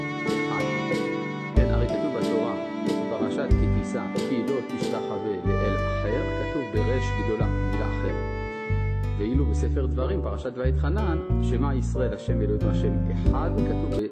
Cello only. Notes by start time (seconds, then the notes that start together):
Already playing: F#4
1.57 E4
3.51 D4
5.46 D5
6.09 B4
6.75 B4
7.41 B4
8.08 A4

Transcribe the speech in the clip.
אחד. כן, הרי כתוב בתורה, בפרשת כי תישא, כי לא תשתחווה לאל אחר, כתוב ברש גדולה, מילה אחר. ואילו בספר דברים, פרשת ואתחנן, שמע ישראל השם אלוהינו השם אחד, כתוב